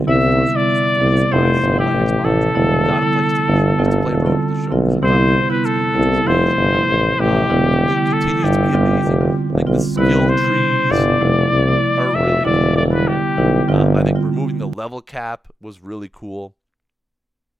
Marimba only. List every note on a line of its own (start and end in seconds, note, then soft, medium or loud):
0.07 0.26 C3 medium
0.07 0.26 G3 medium
0.07 0.26 B3 medium
0.07 0.26 E4 loud
0.54 0.72 C3 medium
0.54 0.72 G3 medium
0.54 0.72 B3 medium
0.54 0.72 E4 medium
1.00 1.19 C3 medium
1.00 1.19 G3 medium
1.00 1.19 B3 medium
1.00 1.19 E4 medium
1.31 1.74 C3 medium
1.31 1.75 F3 medium
1.31 1.75 A3 medium
1.31 1.75 E4 loud
1.78 1.95 C3 medium
1.78 1.96 F3 medium
1.78 1.96 A3 medium
1.78 1.96 E4 medium
2.24 2.42 C3 medium
2.24 2.42 F3 medium
2.24 2.43 A3 medium
2.24 2.43 E4 medium
2.55 2.73 D3 loud
2.55 2.73 G3 medium
2.55 2.73 B3 medium
2.55 2.74 E4 loud
3.02 3.19 D3 medium
3.02 3.19 G3 medium
3.02 3.19 B3 medium
3.02 3.19 E4 medium
3.48 3.66 D3 medium
3.48 3.66 G3 medium
3.48 3.66 B3 medium
3.48 3.66 E4 medium
3.78 4.22 D3 medium
3.78 4.22 G3 medium
3.78 4.22 C4 medium
3.78 4.22 F4 medium
4.26 4.43 D3 medium
4.26 4.43 G3 medium
4.26 4.43 C4 medium
4.26 4.43 F4 medium
4.71 4.90 D3 medium
4.71 4.90 G3 medium
4.71 4.90 C4 medium
4.71 4.90 F4 medium
5.02 5.21 C3 loud
5.02 5.21 G3 medium
5.02 5.21 B3 medium
5.02 5.21 E4 loud
5.49 5.67 C3 medium
5.49 5.67 G3 medium
5.49 5.67 B3 medium
5.49 5.67 E4 medium
5.95 6.13 C3 medium
5.95 6.14 G3 medium
5.95 6.14 B3 medium
5.95 6.14 E4 medium
6.26 6.69 C3 medium
6.26 6.69 F3 medium
6.26 6.69 A3 medium
6.26 6.70 E4 loud
6.73 6.90 C3 medium
6.73 6.90 F3 medium
6.73 6.91 A3 medium
6.73 6.91 E4 medium
7.19 7.37 C3 medium
7.19 7.37 F3 medium
7.19 7.37 A3 medium
7.19 7.37 E4 medium
7.50 7.68 D3 loud
7.50 7.68 G3 medium
7.50 7.68 B3 medium
7.50 7.68 E4 loud
7.97 8.14 D3 medium
7.97 8.14 G3 medium
7.97 8.14 B3 medium
7.97 8.14 E4 medium
8.42 8.61 D3 medium
8.42 8.61 G3 medium
8.42 8.61 B3 medium
8.42 8.61 E4 medium
8.74 9.17 D3 medium
8.74 9.17 G3 medium
8.74 9.17 C4 medium
8.74 9.17 F4 loud
9.20 9.38 D3 medium
9.20 9.38 G3 medium
9.20 9.38 C4 medium
9.20 9.38 F4 medium
9.66 9.85 D3 medium
9.66 9.85 G3 medium
9.66 9.85 C4 medium
9.66 9.85 F4 medium
9.97 10.40 C3 loud
9.97 10.40 G3 medium
9.97 10.41 B3 medium
9.97 10.41 E4 loud
10.44 10.87 B2 medium
10.44 10.86 C3 medium
10.44 10.87 G3 medium
10.44 10.87 E4 medium
10.90 11.19 C3 medium
10.90 11.19 G3 medium
10.90 11.19 B3 medium
10.90 11.19 E4 medium
11.21 11.39 C3 medium
11.21 11.39 F3 medium
11.21 11.39 A3 medium
11.21 11.39 E4 loud
11.68 11.85 C3 medium
11.68 11.85 F3 medium
11.68 11.85 A3 medium
11.68 11.85 E4 medium
12.44 12.88 D3 medium
12.44 12.88 G3 medium
12.44 12.88 B3 medium
12.44 12.88 E4 loud
12.91 13.34 D3 medium
12.91 13.34 G3 medium
12.91 13.34 B3 medium
12.91 13.34 E4 medium
13.37 13.66 D3 medium
13.37 13.66 G3 medium
13.37 13.66 B3 medium
13.37 13.66 E4 medium
13.68 13.87 D3 medium
13.68 13.87 G3 medium
13.68 13.87 C4 medium
13.68 13.87 F4 loud
14.15 14.33 D3 medium
14.15 14.33 G3 medium
14.15 14.33 C4 medium
14.15 14.33 F4 medium